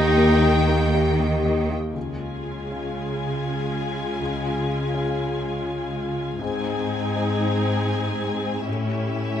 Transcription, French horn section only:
0, 0, Header, 1, 2, 480
1, 0, Start_track
1, 0, Tempo, 765306
1, 1226, Time_signature, 3, 2, 24, 8
1, 1226, Tempo, 742574
1, 4586, Tempo, 762389
1, 6001, End_track
2, 0, Start_track
2, 0, Title_t, "French horn section"
2, 0, Program_c, 0, 60
2, 0, Note_on_c, 0, 58, 89
2, 0, Note_on_c, 0, 67, 82
2, 996, Note_off_c, 0, 67, 0
2, 997, Note_off_c, 0, 58, 0
2, 1215, Note_on_c, 0, 65, 39
2, 1218, Note_on_c, 0, 56, 40
2, 4079, Note_off_c, 0, 65, 0
2, 4081, Note_off_c, 0, 56, 0
2, 4099, Note_on_c, 0, 60, 56
2, 4101, Note_on_c, 0, 56, 59
2, 5513, Note_off_c, 0, 56, 0
2, 5537, Note_off_c, 0, 60, 0
2, 5539, Note_on_c, 0, 61, 40
2, 5542, Note_on_c, 0, 57, 39
2, 6001, Note_off_c, 0, 57, 0
2, 6001, Note_off_c, 0, 61, 0
2, 6001, End_track
0, 0, End_of_file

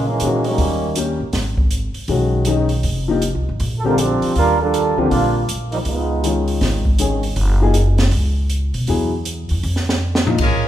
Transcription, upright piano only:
0, 0, Header, 1, 2, 480
1, 0, Start_track
1, 0, Tempo, 377358
1, 1710, Time_signature, 4, 2, 24, 8
1, 13574, End_track
2, 0, Start_track
2, 0, Title_t, "Upright piano"
2, 0, Program_c, 0, 0
2, 292, Note_on_c, 0, 51, 55
2, 294, Note_on_c, 0, 56, 47
2, 302, Note_on_c, 0, 61, 49
2, 319, Note_on_c, 0, 66, 62
2, 761, Note_off_c, 0, 51, 0
2, 762, Note_off_c, 0, 56, 0
2, 766, Note_off_c, 0, 61, 0
2, 774, Note_off_c, 0, 66, 0
2, 1222, Note_on_c, 0, 55, 56
2, 1235, Note_on_c, 0, 58, 57
2, 1235, Note_on_c, 0, 61, 56
2, 1242, Note_on_c, 0, 67, 68
2, 1501, Note_off_c, 0, 55, 0
2, 1508, Note_off_c, 0, 58, 0
2, 1508, Note_off_c, 0, 61, 0
2, 1511, Note_off_c, 0, 67, 0
2, 2655, Note_on_c, 0, 51, 54
2, 2660, Note_on_c, 0, 56, 54
2, 2670, Note_on_c, 0, 61, 54
2, 2678, Note_on_c, 0, 66, 67
2, 3119, Note_off_c, 0, 51, 0
2, 3125, Note_off_c, 0, 56, 0
2, 3132, Note_off_c, 0, 61, 0
2, 3136, Note_off_c, 0, 66, 0
2, 3139, Note_on_c, 0, 51, 60
2, 3144, Note_on_c, 0, 56, 55
2, 3152, Note_on_c, 0, 61, 56
2, 3165, Note_on_c, 0, 63, 64
2, 3419, Note_off_c, 0, 51, 0
2, 3422, Note_off_c, 0, 56, 0
2, 3426, Note_off_c, 0, 61, 0
2, 3432, Note_off_c, 0, 63, 0
2, 3917, Note_on_c, 0, 53, 70
2, 3925, Note_on_c, 0, 58, 60
2, 3937, Note_on_c, 0, 63, 60
2, 3950, Note_on_c, 0, 67, 76
2, 4083, Note_off_c, 0, 53, 0
2, 4087, Note_off_c, 0, 58, 0
2, 4093, Note_off_c, 0, 63, 0
2, 4099, Note_off_c, 0, 67, 0
2, 4883, Note_on_c, 0, 50, 66
2, 4890, Note_on_c, 0, 55, 59
2, 4897, Note_on_c, 0, 60, 65
2, 4905, Note_on_c, 0, 67, 74
2, 5045, Note_off_c, 0, 50, 0
2, 5049, Note_off_c, 0, 55, 0
2, 5052, Note_off_c, 0, 60, 0
2, 5057, Note_off_c, 0, 67, 0
2, 6322, Note_on_c, 0, 50, 62
2, 6327, Note_on_c, 0, 55, 59
2, 6342, Note_on_c, 0, 60, 62
2, 6346, Note_on_c, 0, 65, 71
2, 6485, Note_off_c, 0, 50, 0
2, 6487, Note_off_c, 0, 55, 0
2, 6495, Note_off_c, 0, 60, 0
2, 6497, Note_off_c, 0, 65, 0
2, 7933, Note_on_c, 0, 56, 49
2, 7938, Note_on_c, 0, 51, 57
2, 7946, Note_on_c, 0, 61, 47
2, 7956, Note_on_c, 0, 65, 62
2, 8664, Note_off_c, 0, 56, 0
2, 8667, Note_off_c, 0, 51, 0
2, 8671, Note_off_c, 0, 61, 0
2, 8676, Note_off_c, 0, 65, 0
2, 8891, Note_on_c, 0, 51, 52
2, 8900, Note_on_c, 0, 56, 48
2, 8910, Note_on_c, 0, 61, 49
2, 8919, Note_on_c, 0, 68, 58
2, 9174, Note_off_c, 0, 51, 0
2, 9179, Note_off_c, 0, 56, 0
2, 9184, Note_off_c, 0, 61, 0
2, 9189, Note_off_c, 0, 68, 0
2, 9685, Note_on_c, 0, 53, 64
2, 9698, Note_on_c, 0, 58, 60
2, 9698, Note_on_c, 0, 63, 64
2, 9705, Note_on_c, 0, 68, 79
2, 9845, Note_off_c, 0, 53, 0
2, 9852, Note_off_c, 0, 58, 0
2, 9852, Note_off_c, 0, 63, 0
2, 9856, Note_off_c, 0, 68, 0
2, 11293, Note_on_c, 0, 54, 54
2, 11299, Note_on_c, 0, 59, 50
2, 11305, Note_on_c, 0, 64, 51
2, 11314, Note_on_c, 0, 68, 62
2, 11575, Note_off_c, 0, 54, 0
2, 11579, Note_off_c, 0, 59, 0
2, 11581, Note_off_c, 0, 64, 0
2, 11586, Note_off_c, 0, 68, 0
2, 13050, Note_on_c, 0, 53, 71
2, 13059, Note_on_c, 0, 58, 63
2, 13066, Note_on_c, 0, 63, 63
2, 13069, Note_on_c, 0, 65, 74
2, 13210, Note_off_c, 0, 53, 0
2, 13214, Note_off_c, 0, 58, 0
2, 13217, Note_off_c, 0, 63, 0
2, 13219, Note_off_c, 0, 65, 0
2, 13574, End_track
0, 0, End_of_file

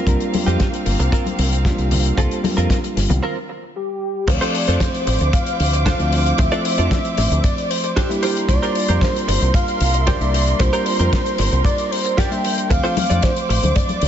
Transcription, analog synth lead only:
0, 0, Header, 1, 2, 480
1, 0, Start_track
1, 0, Key_signature, -1, "minor"
1, 0, Tempo, 526316
1, 67, Time_signature, 4, 2, 24, 8
1, 12839, End_track
2, 0, Start_track
2, 0, Title_t, "Analog synth lead"
2, 0, Program_c, 0, 81
2, 3428, Note_on_c, 0, 67, 84
2, 3905, Note_on_c, 0, 74, 99
2, 3919, Note_off_c, 0, 67, 0
2, 4382, Note_on_c, 0, 72, 96
2, 4396, Note_off_c, 0, 74, 0
2, 4856, Note_off_c, 0, 72, 0
2, 4862, Note_on_c, 0, 77, 104
2, 5310, Note_off_c, 0, 77, 0
2, 5342, Note_on_c, 0, 77, 97
2, 5824, Note_on_c, 0, 76, 109
2, 5838, Note_off_c, 0, 77, 0
2, 6780, Note_on_c, 0, 74, 101
2, 6794, Note_off_c, 0, 76, 0
2, 7022, Note_on_c, 0, 72, 96
2, 7036, Note_off_c, 0, 74, 0
2, 7264, Note_on_c, 0, 67, 91
2, 7277, Note_off_c, 0, 72, 0
2, 7735, Note_off_c, 0, 67, 0
2, 7741, Note_on_c, 0, 74, 104
2, 8218, Note_on_c, 0, 72, 101
2, 8232, Note_off_c, 0, 74, 0
2, 8702, Note_on_c, 0, 77, 111
2, 8716, Note_off_c, 0, 72, 0
2, 9127, Note_on_c, 0, 76, 77
2, 9140, Note_off_c, 0, 77, 0
2, 9182, Note_on_c, 0, 74, 103
2, 9195, Note_off_c, 0, 76, 0
2, 9665, Note_on_c, 0, 72, 115
2, 9679, Note_off_c, 0, 74, 0
2, 10620, Note_off_c, 0, 72, 0
2, 10625, Note_on_c, 0, 74, 110
2, 10863, Note_on_c, 0, 72, 101
2, 10877, Note_off_c, 0, 74, 0
2, 11107, Note_on_c, 0, 79, 108
2, 11120, Note_off_c, 0, 72, 0
2, 11581, Note_on_c, 0, 77, 112
2, 11595, Note_off_c, 0, 79, 0
2, 12067, Note_on_c, 0, 72, 109
2, 12081, Note_off_c, 0, 77, 0
2, 12542, Note_off_c, 0, 72, 0
2, 12548, Note_on_c, 0, 74, 107
2, 12839, Note_off_c, 0, 74, 0
2, 12839, End_track
0, 0, End_of_file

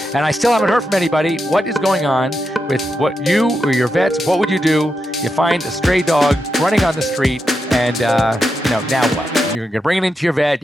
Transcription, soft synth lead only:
0, 0, Header, 1, 2, 480
1, 0, Start_track
1, 0, Tempo, 468750
1, 221, Time_signature, 4, 2, 24, 8
1, 9780, End_track
2, 0, Start_track
2, 0, Title_t, "Soft synth lead"
2, 0, Program_c, 0, 80
2, 602, Note_on_c, 0, 72, 92
2, 761, Note_off_c, 0, 72, 0
2, 1901, Note_on_c, 0, 74, 92
2, 2381, Note_off_c, 0, 74, 0
2, 3341, Note_on_c, 0, 72, 92
2, 3524, Note_off_c, 0, 72, 0
2, 4060, Note_on_c, 0, 70, 91
2, 4151, Note_off_c, 0, 70, 0
2, 4202, Note_on_c, 0, 70, 72
2, 4265, Note_off_c, 0, 70, 0
2, 7179, Note_on_c, 0, 72, 88
2, 7363, Note_off_c, 0, 72, 0
2, 8281, Note_on_c, 0, 72, 94
2, 8440, Note_off_c, 0, 72, 0
2, 9580, Note_on_c, 0, 74, 95
2, 9780, Note_off_c, 0, 74, 0
2, 9780, End_track
0, 0, End_of_file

